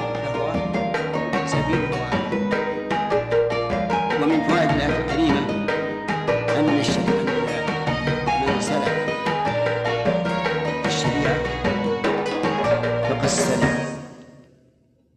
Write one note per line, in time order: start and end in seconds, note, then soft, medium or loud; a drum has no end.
0.00 0.49 A#1 medium
0.00 0.15 B3 soft
0.00 0.32 D4 medium
0.00 0.14 D#4 soft
0.00 0.14 G#4 soft
0.00 0.74 A#4 medium
0.00 0.53 D5 medium
0.14 muted steel-string acoustic guitar stroke medium
0.14 high bongo medium
0.14 high conga soft
0.34 0.54 G#3 soft
0.34 0.54 D4 soft
0.34 0.72 F4 medium
0.34 0.53 F4 soft
0.34 0.55 A#4 loud
0.34 high bongo soft
0.34 high conga soft
0.54 1.47 D#2 medium
0.54 0.93 F3 medium
0.54 0.93 G#3 medium
0.54 0.94 D4 medium
0.54 0.94 F4 loud
0.54 0.74 D5 medium
0.54 high bongo soft
0.54 low bongo medium
0.54 high conga medium
0.73 0.93 A#4 medium
0.73 0.95 F5 medium
0.73 high bongo soft
0.73 high conga medium
0.73 low timbale medium
0.94 1.13 D#3 medium
0.94 1.13 A#3 medium
0.94 1.14 C#4 medium
0.94 1.13 F#4 medium
0.94 1.15 D#5 loud
0.94 cowbell loud
0.94 high conga soft
0.94 low agogo loud
1.13 1.33 A#3 soft
1.13 1.33 C#4 soft
1.13 1.32 D#4 medium
1.13 1.33 F#4 medium
1.13 1.34 C#5 medium
1.13 high conga soft
1.33 1.52 D#3 medium
1.33 1.53 A#3 medium
1.33 1.53 C#4 medium
1.33 1.52 F#4 medium
1.33 1.74 C#5 loud
1.33 cowbell medium
1.33 high conga medium
1.33 low timbale medium
1.33 low agogo medium
1.52 2.08 B1 medium
1.52 1.73 A#3 soft
1.52 1.73 C#4 soft
1.52 1.91 D#4 medium
1.52 1.72 F#4 soft
1.52 low conga medium
1.52 low agogo loud
1.73 1.93 B4 loud
1.73 muted steel-string acoustic guitar stroke medium
1.73 cowbell medium
1.73 high conga soft
1.73 low conga medium
1.92 2.12 B3 soft
1.92 2.12 D#4 soft
1.92 2.11 F#4 medium
1.92 2.11 F#4 soft
1.92 2.32 C#5 loud
1.92 high conga soft
1.92 low agogo medium
2.11 3.06 G#1 medium
2.11 2.51 B2 medium
2.11 2.51 F#3 medium
2.11 2.51 B3 medium
2.11 2.52 D#4 medium
2.11 2.52 F#4 medium
2.11 2.50 B4 medium
2.11 cowbell medium
2.11 high conga medium
2.11 low timbale medium
2.11 low agogo loud
2.32 3.07 B4 medium
2.32 high conga medium
2.51 2.70 D#3 medium
2.51 2.71 G#3 medium
2.51 2.71 B3 medium
2.51 2.90 D#4 medium
2.51 2.70 D#4 medium
2.51 2.70 G#4 medium
2.51 cowbell loud
2.51 high conga soft
2.51 low agogo medium
2.71 2.90 B3 soft
2.71 2.90 D#4 soft
2.71 2.90 G#4 medium
2.71 high conga soft
2.90 3.10 D#3 medium
2.90 3.10 G#3 medium
2.90 3.10 B3 medium
2.90 3.10 D#4 medium
2.90 3.10 G#4 medium
2.90 3.09 G#4 medium
2.90 cowbell medium
2.90 high conga loud
2.90 low timbale medium
2.90 low agogo loud
3.10 3.67 A#1 medium
3.10 3.30 B3 soft
3.10 3.49 D4 medium
3.10 3.31 D#4 soft
3.10 3.30 G#4 soft
3.10 3.17 G#4 loud
3.10 cowbell medium
3.10 high conga soft
3.10 low agogo medium
3.30 3.52 A#4 medium
3.30 muted steel-string acoustic guitar stroke medium
3.30 cowbell medium
3.30 high conga soft
3.30 low agogo medium
3.50 3.70 G#3 soft
3.50 3.70 D4 soft
3.50 3.89 F4 medium
3.50 3.70 F4 medium
3.50 3.72 D5 loud
3.50 high conga soft
3.50 low agogo loud
3.70 4.64 D#2 medium
3.70 4.08 F3 medium
3.70 4.09 G#3 medium
3.70 4.10 D4 medium
3.70 4.10 F4 medium
3.70 3.92 F5 loud
3.70 cowbell medium
3.70 high conga medium
3.70 low timbale medium
3.90 4.29 A#4 loud
3.90 4.12 G#5 loud
3.90 cowbell medium
3.90 high conga medium
4.09 4.29 D#3 medium
4.09 4.29 A#3 medium
4.09 4.28 C#4 medium
4.09 4.27 F#4 medium
4.09 4.32 F#5 loud
4.09 cowbell loud
4.09 high conga soft
4.09 low agogo loud
4.28 4.49 A#3 soft
4.28 4.49 C#4 soft
4.28 4.49 D#4 medium
4.28 4.48 F#4 soft
4.28 4.52 F5 loud
4.28 high conga soft
4.49 4.69 D#3 medium
4.49 4.69 A#3 medium
4.49 4.69 C#4 medium
4.49 4.69 F#4 medium
4.49 4.68 F#4 medium
4.49 cowbell medium
4.49 high conga loud
4.49 low timbale medium
4.49 low agogo medium
4.53 4.90 F5 loud
4.69 5.25 B1 loud
4.69 4.89 A#3 soft
4.69 4.89 C#4 soft
4.69 5.08 D#4 medium
4.69 4.89 F#4 soft
4.69 low conga medium
4.69 low agogo loud
4.88 4.96 D#5 loud
4.88 muted steel-string acoustic guitar stroke medium
4.88 cowbell loud
4.88 high conga soft
5.08 5.27 B3 soft
5.08 5.28 D#4 soft
5.08 5.28 F#4 medium
5.08 5.29 F#4 medium
5.08 5.47 F5 loud
5.08 high conga soft
5.08 low agogo medium
5.28 6.22 G#1 medium
5.28 5.68 B2 medium
5.28 5.68 F#3 medium
5.28 5.68 B3 medium
5.28 5.68 D#4 medium
5.28 5.69 F#4 medium
5.28 5.68 B4 medium
5.28 cowbell medium
5.28 high conga medium
5.28 low timbale medium
5.28 low agogo loud
5.49 6.28 D#5 loud
5.49 high conga medium
5.68 5.88 D#3 medium
5.68 5.88 G#3 medium
5.68 5.88 B3 medium
5.68 6.07 D#4 medium
5.68 5.88 D#4 medium
5.68 5.87 G#4 medium
5.68 cowbell loud
5.68 high conga soft
5.68 low agogo medium
5.88 6.07 B3 soft
5.88 6.08 D#4 soft
5.88 6.08 G#4 medium
5.88 high conga soft
6.08 6.27 D#3 medium
6.08 6.28 G#3 medium
6.08 6.28 B3 medium
6.08 6.28 D#4 medium
6.08 6.28 G#4 medium
6.08 6.26 G#4 medium
6.08 cowbell medium
6.08 high conga medium
6.08 low timbale medium
6.08 low agogo loud
6.27 6.83 A#1 loud
6.27 6.48 B3 soft
6.27 6.67 D4 medium
6.27 6.48 D#4 soft
6.27 6.47 G#4 soft
6.27 6.49 B4 medium
6.27 cowbell medium
6.27 low agogo medium
6.47 7.08 A#4 medium
6.47 7.08 D5 medium
6.47 muted steel-string acoustic guitar stroke medium
6.47 cowbell medium
6.47 high conga soft
6.47 high timbale medium
6.47 low agogo medium
6.67 6.87 G#3 soft
6.67 6.88 D4 soft
6.67 7.06 F4 medium
6.67 6.87 F4 medium
6.67 high bongo medium
6.67 high conga soft
6.67 low agogo loud
6.88 7.81 D#2 medium
6.88 7.27 F3 medium
6.88 7.27 G#3 medium
6.88 7.28 D4 medium
6.88 7.28 F4 medium
6.88 cowbell medium
6.88 low bongo medium
6.88 high conga medium
6.88 low timbale medium
7.07 7.17 F#4 medium
7.07 7.46 A#4 loud
7.07 7.13 A#4 medium
7.07 cowbell medium
7.07 low bongo medium
7.07 high conga loud
7.07 low timbale medium
7.27 7.47 D#3 medium
7.27 7.47 A#3 medium
7.27 7.47 C#4 medium
7.27 7.45 F#4 medium
7.27 7.47 A#4 medium
7.27 7.48 C#5 loud
7.27 cowbell loud
7.27 high conga soft
7.27 low agogo loud
7.46 7.66 A#3 soft
7.46 7.66 C#4 soft
7.46 7.67 D#4 medium
7.46 7.66 F#4 soft
7.46 7.88 A#4 medium
7.46 7.86 D#5 loud
7.46 high conga soft
7.66 7.86 D#3 medium
7.66 7.86 A#3 medium
7.66 7.86 C#4 medium
7.66 7.86 F#4 medium
7.66 7.85 F#4 medium
7.66 cowbell medium
7.66 high conga medium
7.66 low timbale medium
7.66 low agogo medium
7.86 8.42 B1 loud
7.86 8.07 A#3 soft
7.86 8.06 C#4 soft
7.86 8.26 D#4 medium
7.86 8.06 F#4 medium
7.86 8.24 D#5 loud
7.86 8.24 F#5 loud
7.86 low conga medium
7.86 low agogo loud
8.07 muted steel-string acoustic guitar stroke medium
8.07 cowbell medium
8.07 high conga soft
8.07 low conga medium
8.26 8.47 B3 soft
8.26 8.46 D#4 soft
8.26 8.46 F#4 medium
8.26 8.46 F5 medium
8.26 8.47 G#5 loud
8.26 high conga soft
8.26 low agogo medium
8.46 9.40 G#1 medium
8.46 8.84 B2 medium
8.46 8.85 F#3 medium
8.46 8.85 B3 medium
8.46 8.86 D#4 medium
8.46 8.86 F#4 medium
8.46 8.85 B4 medium
8.46 8.66 D#5 medium
8.46 8.67 F#5 medium
8.46 cowbell medium
8.46 high conga medium
8.46 low timbale medium
8.46 low agogo loud
8.67 9.04 B4 medium
8.67 9.07 F5 loud
8.67 high conga medium
8.85 9.05 D#3 medium
8.85 9.05 G#3 medium
8.85 9.06 B3 medium
8.85 9.25 D#4 medium
8.85 9.06 D#4 medium
8.85 9.05 G#4 medium
8.85 cowbell loud
8.85 low agogo medium
9.06 9.25 B3 soft
9.06 9.25 D#4 soft
9.06 9.25 G#4 medium
9.06 9.44 B4 medium
9.06 9.47 D#5 loud
9.06 high conga soft
9.24 9.44 D#3 medium
9.24 9.45 G#3 medium
9.24 9.45 B3 medium
9.24 9.45 D#4 medium
9.24 9.45 G#4 medium
9.24 9.43 G#4 medium
9.24 cowbell medium
9.24 high conga loud
9.24 low timbale medium
9.24 low agogo loud
9.44 10.01 A#1 medium
9.44 9.65 B3 soft
9.44 9.84 D4 medium
9.44 9.65 D#4 soft
9.44 9.64 G#4 soft
9.44 9.83 A#4 medium
9.44 9.88 D5 loud
9.44 cowbell medium
9.44 high conga soft
9.44 low agogo medium
9.66 muted steel-string acoustic guitar stroke medium
9.66 cowbell loud
9.66 high conga soft
9.66 low agogo medium
9.84 10.05 G#3 soft
9.84 10.05 D4 soft
9.84 10.24 F4 medium
9.84 10.04 F4 medium
9.84 10.04 F#4 medium
9.84 10.07 A#4 loud
9.84 high conga soft
9.84 low agogo loud
10.05 10.99 D#2 medium
10.05 10.44 F3 medium
10.05 10.45 G#3 medium
10.05 10.45 D4 medium
10.05 10.45 F4 medium
10.05 10.24 A#4 medium
10.05 10.29 D5 medium
10.05 cowbell medium
10.05 high conga medium
10.05 low timbale loud
10.25 10.64 A#4 loud
10.25 10.65 C#5 medium
10.25 cowbell medium
10.25 high conga medium
10.29 10.67 F5 loud
10.45 10.64 D#3 medium
10.45 10.65 A#3 medium
10.45 10.64 C#4 medium
10.45 10.63 F#4 medium
10.45 cowbell loud
10.45 high conga soft
10.45 low agogo loud
10.65 10.83 A#3 soft
10.65 10.84 C#4 soft
10.65 10.84 D#4 medium
10.65 10.84 F#4 soft
10.65 10.84 B4 medium
10.65 10.87 D#5 medium
10.65 high conga soft
10.84 11.03 D#3 medium
10.84 11.04 A#3 medium
10.84 11.04 C#4 medium
10.84 11.04 F#4 medium
10.84 11.03 F#4 medium
10.84 11.05 A#4 medium
10.84 11.06 C#5 loud
10.84 cowbell medium
10.84 high conga loud
10.84 low timbale medium
10.84 low agogo medium
11.04 11.60 B1 medium
11.04 11.24 A#3 soft
11.04 11.24 C#4 soft
11.04 11.43 D#4 medium
11.04 11.24 F#4 soft
11.04 11.43 F#4 medium
11.04 11.44 B4 loud
11.04 low conga medium
11.04 low agogo loud
11.24 muted steel-string acoustic guitar stroke medium
11.24 cowbell loud
11.24 high conga soft
11.24 low conga medium
11.44 11.64 B3 soft
11.44 11.64 D#4 soft
11.44 11.64 F#4 soft
11.44 11.64 F#4 medium
11.44 11.64 G#4 medium
11.44 11.65 B4 medium
11.44 high conga soft
11.44 low agogo medium
11.64 12.58 G#1 medium
11.64 12.03 B2 medium
11.64 12.04 F#3 medium
11.64 12.04 B3 medium
11.64 12.04 D#4 medium
11.64 11.84 F#4 medium
11.64 12.05 F#4 medium
11.64 12.03 B4 medium
11.64 11.86 B4 medium
11.64 cowbell medium
11.64 high conga medium
11.64 low timbale medium
11.64 low agogo loud
11.84 12.05 F#4 medium
11.84 12.05 A#4 medium
11.84 high conga medium
12.04 12.23 D#3 medium
12.04 12.23 G#3 medium
12.04 12.23 B3 medium
12.04 12.43 D#4 medium
12.04 12.24 D#4 medium
12.04 12.23 D#4 medium
12.04 12.23 G#4 medium
12.04 12.26 G#4 medium
12.04 cowbell loud
12.04 high conga soft
12.04 high timbale loud
12.04 low agogo medium
12.18 high timbale medium
12.24 12.43 B3 soft
12.24 12.44 D#4 soft
12.24 12.43 G#4 soft
12.24 12.44 G#4 medium
12.24 12.45 B4 medium
12.24 high conga soft
12.31 high timbale medium
12.43 12.62 D#3 medium
12.43 12.63 G#3 medium
12.43 12.63 B3 medium
12.43 12.63 D#4 medium
12.43 12.63 G#4 medium
12.43 12.64 C#5 loud
12.43 cowbell medium
12.43 high conga loud
12.43 high timbale medium
12.43 low agogo loud
12.58 low timbale medium
12.63 13.19 A#1 loud
12.63 12.84 B3 soft
12.63 13.02 D4 medium
12.63 12.84 D#4 soft
12.63 12.83 G#4 soft
12.63 13.44 A#4 medium
12.63 13.43 D5 medium
12.63 cowbell medium
12.63 high conga soft
12.63 low agogo medium
12.71 low timbale loud
12.83 muted steel-string acoustic guitar stroke medium
12.83 cowbell medium
12.83 high conga soft
12.83 low timbale medium
12.83 low agogo medium
13.03 13.23 G#3 soft
13.03 13.23 D4 soft
13.03 13.42 F4 medium
13.03 13.22 F4 medium
13.03 high conga soft
13.03 low agogo loud
13.10 low timbale medium
13.23 13.58 D#2 medium
13.23 13.62 F3 medium
13.23 13.62 G#3 medium
13.23 13.62 D4 medium
13.23 13.63 F4 medium
13.23 cowbell medium
13.23 high conga medium
13.23 low timbale loud
13.38 low timbale loud
13.42 13.61 A#4 medium
13.42 cowbell medium
13.42 high conga medium
13.50 low timbale medium
13.61 13.81 D#2 loud
13.61 13.79 D#3 medium
13.61 13.79 A#3 medium
13.61 13.80 C#4 medium
13.61 13.80 D#4 medium
13.61 13.81 A#4 medium
13.61 13.81 C#5 loud
13.61 13.81 D#5 medium
13.61 13.82 F#5 medium
13.61 low bongo medium
13.61 low conga loud
13.61 low timbale loud
13.65 13.80 F#4 medium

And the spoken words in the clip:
فهو سبيل واحد ومن فوائد الآية الكريمة أن الشري... أن من سلك الشريعة فقد سلم